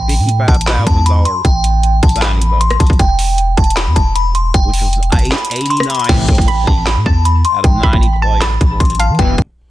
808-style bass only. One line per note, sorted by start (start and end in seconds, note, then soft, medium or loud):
0.00 0.20 A1 loud
0.19 0.46 A2 loud
0.48 0.78 A1 loud
0.77 0.86 A2 loud
0.87 1.24 E2 loud
1.45 2.00 A1 loud
2.03 2.77 A1 loud
2.80 2.89 A1 loud
2.90 2.99 A1 loud
2.99 3.55 E1 loud
3.58 3.88 E1 loud
3.87 3.96 E2 loud
3.96 4.52 E1 loud
4.54 5.10 E1 loud
5.12 5.31 G1 loud
6.09 6.28 A1 loud
6.28 6.66 A1 loud
6.67 6.98 A1 loud
6.96 7.05 A2 loud
7.06 7.43 E2 loud
7.64 7.83 A1 loud
7.83 8.58 A1 loud
8.61 8.79 A1 loud
8.80 9.11 A1 loud
9.09 9.18 E3 loud
9.19 9.37 E1 loud
9.38 9.42 E1 loud